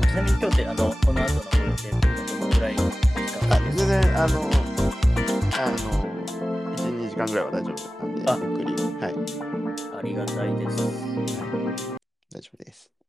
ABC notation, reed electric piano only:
X:1
M:4/4
L:1/16
Q:"Swing 16ths" 1/4=120
K:F
V:1 name="Reed electric piano"
[F,B,Da]3 [F,B,Da]3 [F,A,B,DA] z2 [F,A,B,DA] z2 [F,A,B,DA] z3 | [G,B,C_EB]3 [G,B,CEB]3 [G,B,CEB] z2 [G,B,CEB] z2 [G,B,CEB] z3 | [G,B,CEB]3 [G,B,CEB]3 [G,B,CEB] z2 [G,B,CEB] [G,B,CEB] z2 [G,B,CEB] z2 | [F,A,CEA]3 [F,A,CAe]3 [F,A,CEA] z2 [F,A,CEA] z2 [F,A,CEA] z3 |
[F,A,B,DA]3 [F,B,DA]3 [F,A,B,DA] z2 [F,A,B,DA] z2 [F,A,B,DA] z3 | [B,,G,B,C_EB]3 [B,,G,B,CEB]3 [B,,G,B,CEB] z2 [B,,G,B,CEB] z2 [B,,G,B,CEB] z3 |]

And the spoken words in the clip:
ちなみに今日って、あの、この後のご予定というか、どのぐらいお時間全然、あ、の、あの、1、2時間ぐらいは大丈夫なんであ、ゆっくり。はい。ありがたいです。はい。大丈夫です。